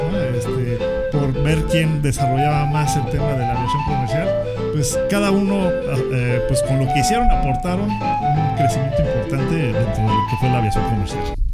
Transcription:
Already playing: steel-string acoustic guitar B3, pan flute B4
0.09 upright bass A1, steel-string acoustic guitar E3 G3 C4 E4 A4, pan flute C5
0.33 pan flute B4
0.44 steel-string acoustic guitar E3 G3 C4 E4 A4, pan flute G4
0.66 pan flute B4
0.78 upright bass E1, steel-string acoustic guitar E3 G3 C4 E4 A4, pan flute C5
1.13 steel-string acoustic guitar E3 G3 C4 E4 A4
1.34 steel-string acoustic guitar C4 E4 A4, pan flute B4
1.47 upright bass D2, steel-string acoustic guitar D3 F3 C4 D4 A4, pan flute A4
1.69 pan flute C5
1.82 steel-string acoustic guitar D3 F3 C4 D4 A4
2.16 upright bass A1, steel-string acoustic guitar D3 F3 C4 D4 A4, pan flute F5
2.36 pan flute F#5
2.50 steel-string acoustic guitar D3 F3 C4 D4 A4, pan flute G5
2.70 steel-string acoustic guitar C4 D4 A4, pan flute A5
2.84 upright bass A1, steel-string acoustic guitar E3 G3 C4 E4 A4, pan flute G5
3.06 pan flute B4
3.18 steel-string acoustic guitar E3 G3 C4 E4 A4, pan flute E5
3.40 pan flute G5
3.53 upright bass E1, steel-string acoustic guitar E3 G3 C4 E4 A4, pan flute A5
3.66 pan flute B5
3.78 pan flute A5
3.87 steel-string acoustic guitar E3 G3 C4 E4 A4, pan flute G5
4.08 steel-string acoustic guitar C4 E4 A4, pan flute E5
4.22 upright bass A1, steel-string acoustic guitar E3 G3 C4 E4 A4, pan flute D5
4.44 pan flute B4
4.56 steel-string acoustic guitar E3 G3 C4 E4 A4, pan flute A4
4.79 pan flute B4
4.90 upright bass E1, steel-string acoustic guitar E3 G3 C4 E4 A4, pan flute C5
5.14 pan flute E4
5.24 steel-string acoustic guitar E3 G3 C4 E4 A4, pan flute G4
5.46 steel-string acoustic guitar C4 E4 A4, pan flute B4
5.59 upright bass D2, steel-string acoustic guitar D3 F3 C4 D4 A4, pan flute C5
5.81 pan flute B4
5.93 steel-string acoustic guitar D3 F3 C4 D4 A4, pan flute G4
6.16 pan flute B4
6.27 upright bass A1, steel-string acoustic guitar D3 F3 C4 D4 A4, pan flute C5
6.52 pan flute D5
6.63 steel-string acoustic guitar D3 F3 C4 D4 A4, pan flute E5
6.83 steel-string acoustic guitar C4 D4 A4, pan flute F#5
6.97 upright bass D#2, steel-string acoustic guitar D#3 F#3 C4 D#4 A4
7.32 steel-string acoustic guitar D#3 F#3 C4 D#4 A4
7.65 upright bass A1, steel-string acoustic guitar D#3 F#3 C4 D#4 A4
7.89 pan flute A5
8.00 steel-string acoustic guitar D#3 F#3 C4 D#4 A4, pan flute G#5
8.21 steel-string acoustic guitar C4 D#4 A4, pan flute F#5
8.34 upright bass A1, steel-string acoustic guitar E3 G3 C4 E4 A4, pan flute G5
8.57 pan flute F5
8.69 steel-string acoustic guitar E3 G3 C4 E4 A4, pan flute E5
8.91 pan flute D5
9.03 upright bass E2, steel-string acoustic guitar E3 G3 C4 E4 A4, pan flute C5
9.25 pan flute E4
9.38 steel-string acoustic guitar E3 G3 C4 E4 A4, pan flute G4
9.58 steel-string acoustic guitar C4 E4 A4, pan flute B4
9.71 upright bass A1, steel-string acoustic guitar E3 G3 C4 E4 A4, pan flute C5
9.86 pan flute E5
9.96 pan flute G5
10.06 steel-string acoustic guitar E3 G3 C4 E4 A4, pan flute B5
10.28 pan flute A5
10.40 upright bass E2, steel-string acoustic guitar E3 G3 C4 E4 A4, pan flute G5
10.74 steel-string acoustic guitar E3 G3 C4 E4 A4
10.96 steel-string acoustic guitar C4 E4 A4
11.09 upright bass E1, steel-string acoustic guitar E3 B3 D4 G#4 B4

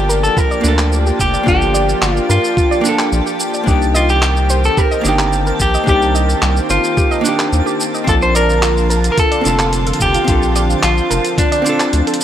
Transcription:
Already playing: analog synth bass G1, analog synth pad F3 A#3 D4 G4, hollow-body jazz guitar A#3 D4 F4 A4, clean electric guitar G4, synth texture A5
0.09 synth pluck A#4, shaker
0.23 clean electric guitar A4, shaker
0.37 synth pluck F4, clean electric guitar A#4, kick, shaker
0.51 synth pluck D5, shaker
0.61 analog synth bass D2, hollow-body jazz guitar A#3 D4, shaker
0.66 hollow-body jazz guitar F4 A4
0.78 synth pluck G5, clap, shaker
0.92 shaker
1.06 synth pluck G4, shaker
1.19 analog synth bass F1, clean electric guitar G4, kick, shaker
1.33 synth pluck D5, shaker
1.43 analog synth bass G1, hollow-body jazz guitar A#3 D4, synth pluck F4, kick
1.48 hollow-body jazz guitar F4 A4, clean electric guitar G4, shaker
1.61 shaker
1.74 synth pluck D5, shaker
1.89 shaker
2.02 analog synth bass G1, synth pluck F4, clap, shaker
2.10 clean electric guitar F4
2.17 shaker
2.29 analog synth bass G2, clean electric guitar F4, synth pluck A#4, shaker
2.44 shaker
2.57 synth pluck F4, kick, shaker
2.71 synth pluck D5, shaker
2.81 hollow-body jazz guitar A#3 D4, shaker
2.86 hollow-body jazz guitar F4 A4
2.98 synth pluck G5, clap, shaker
3.12 analog synth bass A#1, shaker
3.26 synth pluck G4, shaker
3.40 shaker
3.54 synth pluck D5, shaker
3.63 analog synth bass C2, analog synth pad D#3 A#3 C4, hollow-body jazz guitar A#3 D4, synth pluck G4, kick
3.67 hollow-body jazz guitar D#4 G4, shaker
3.82 shaker
3.94 clean electric guitar F4, synth pluck D#5, shaker
4.09 clean electric guitar G4, shaker
4.22 synth pluck G4, clap, shaker
4.37 shaker
4.50 synth pluck C5, shaker
4.64 clean electric guitar A4, shaker
4.77 synth pluck G4, clean electric guitar A#4, kick, shaker
4.91 synth pluck D#5, shaker
5.01 analog synth bass G1, hollow-body jazz guitar A#3 D4, shaker
5.06 hollow-body jazz guitar D#4 G4
5.18 synth pluck A#5, clap, shaker
5.32 shaker
5.47 synth pluck A#4, shaker
5.60 analog synth bass A#1, clean electric guitar G4, kick, shaker
5.74 synth pluck D#5, shaker
5.83 hollow-body jazz guitar A#3 D4, synth pluck G4, kick
5.88 analog synth bass C2, hollow-body jazz guitar D#4 G4, clean electric guitar G4, shaker
6.02 shaker
6.15 synth pluck D#5, shaker
6.29 shaker
6.42 analog synth bass C2, synth pluck G4, clap, shaker
6.56 shaker
6.70 analog synth bass G1, clean electric guitar F4, synth pluck C5, shaker
6.84 shaker
6.97 synth pluck G4, kick, shaker
7.11 synth pluck D#5, shaker
7.21 hollow-body jazz guitar A#3 D4
7.25 hollow-body jazz guitar D#4 G4, shaker
7.39 synth pluck G4, clap, shaker
7.52 analog synth bass D#2, shaker
7.66 synth pluck G4, shaker
7.80 shaker
7.94 synth pluck D#5, shaker
8.04 analog synth bass A#1, analog synth pad D3 F3 F4, hollow-body jazz guitar C4 D4, synth pluck F4, kick, closed hi-hat, shaker
8.09 hollow-body jazz guitar F4 A5, clean electric guitar A4
8.22 clean electric guitar C5, shaker
8.35 clean electric guitar A#4, synth pluck D5, closed hi-hat, shaker
8.49 shaker
8.62 synth pluck F4, clap, closed hi-hat, shaker
8.77 shaker
8.90 synth pluck A#4, closed hi-hat, shaker
9.04 closed hi-hat, shaker
9.12 clean electric guitar A#4
9.17 synth pluck F4, clean electric guitar A4, kick, closed hi-hat, shaker
9.31 synth pluck D5, closed hi-hat, shaker
9.41 hollow-body jazz guitar C4 D4, closed hi-hat
9.45 analog synth bass F1, hollow-body jazz guitar F4 A4, shaker
9.59 synth pluck A5, clap, closed hi-hat, shaker
9.73 closed hi-hat, shaker
9.87 synth pluck A4, closed hi-hat, shaker
9.93 closed hi-hat
10.00 analog synth bass F1, clean electric guitar G4, kick, shaker
10.14 synth pluck F4, closed hi-hat, shaker
10.24 analog synth bass A#1, hollow-body jazz guitar C4 D4, analog synth pad C4, synth pluck F4, kick, closed hi-hat, shaker
10.29 hollow-body jazz guitar F4 A4
10.42 shaker
10.56 synth pluck D5, closed hi-hat, shaker
10.70 shaker
10.83 analog synth bass A#1, synth pluck F4, clean electric guitar F4, clap, closed hi-hat, shaker
10.97 shaker
11.10 analog synth bass F1, synth pluck A#4, closed hi-hat, shaker
11.25 closed hi-hat, shaker
11.38 clean electric guitar D4, synth pluck F4, kick, closed hi-hat, shaker
11.52 synth pluck D5, closed hi-hat, shaker
11.62 hollow-body jazz guitar C4 D4, closed hi-hat
11.66 hollow-body jazz guitar F4 A4, shaker
11.79 synth pluck A5, clap, closed hi-hat, shaker
11.93 analog synth bass D2, closed hi-hat, shaker
12.07 synth pluck A4, closed hi-hat, shaker
12.14 closed hi-hat

